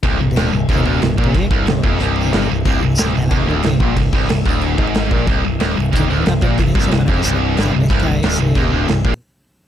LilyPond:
<<
  \new Staff \with { instrumentName = "Distorted electric guitar" } { \clef bass \time 4/4 \key c \minor \tempo 4 = 183 c,8 c,8 d,8 c,8 ees,8 d,8 c,8 bes,8 | c,8 c,8 c,8 f,8 c,4 g,8 c,8 | c,8 c,8 d,8 c,8 ees,8 d,8 c,8 bes,8 | c,8 c,8 c,8 d,4 aes,4 bes,8 |
c,8 c,8 d,8 c,8 ees,8 d,8 c,8 bes,8 | c,8 c,8 c,8 f,8 c,4 g,8 c,8 | c,8 c,8 d,8 c,8 ees,8 d,8 c,8 bes,8 | }
  \new Staff \with { instrumentName = "Distorted electric guitar" } { \clef bass \time 4/4 \key c \minor c,8 c,8 d,8 c,8 ees,8 d,8 c,8 bes,8 | c,8 c,8 c,8 f,8 c,4 g,8 c,8 | c,8 c,8 d,8 c,8 ees,8 d,8 c,8 bes,8 | c,8 c,8 c,8 d,4 aes,4 bes,8 |
c,8 c,8 d,8 c,8 ees,8 d,8 c,8 bes,8 | c,8 c,8 c,8 f,8 c,4 g,8 c,8 | c,8 c,8 d,8 c,8 ees,8 d,8 c,8 bes,8 | }
  \new Staff \with { instrumentName = "Picked electric bass" } { \clef bass \time 4/4 \key c \minor c,,8 c,,8 d,,8 c,,8 ees,,8 d,,8 c,,8 bes,,8 | c,,8 c,,8 c,,8 f,,8 c,,4 g,,8 c,,8 | c,,8 c,,8 d,,8 c,,8 ees,,8 d,,8 c,,8 bes,,8 | c,,8 c,,8 c,,8 d,,4 aes,,4 bes,,8 |
c,,8 c,,8 d,,8 c,,8 ees,,8 d,,8 c,,8 bes,,8 | c,,8 c,,8 c,,8 f,,8 c,,4 g,,8 c,,8 | c,,8 c,,8 d,,8 c,,8 ees,,8 d,,8 c,,8 bes,,8 | }
  \new DrumStaff \with { instrumentName = "Drums" } \drummode { \time 4/4 <cymc bd>4 <cymc sn>4 <cymc bd>4 <cymc sn>8 bd8 | <cymc bd>8 bd8 <cymc sn>8 bd8 cymc4 <cymc sn>4 | <cymc bd>4 <cymc sn>4 <cymc bd>4 <cymc sn>8 bd8 | <cymc bd>8 bd8 <cymc sn>8 bd8 cymc8 bd8 <cymc sn>8 bd8 |
<cymc bd>4 <cymc sn>4 <cymc bd>4 <cymc sn>8 bd8 | <cymc bd>8 bd8 <cymc sn>8 bd8 cymc4 <cymc sn>4 | <cymc bd>4 <cymc sn>4 <cymc bd>4 <cymc sn>8 bd8 | }
>>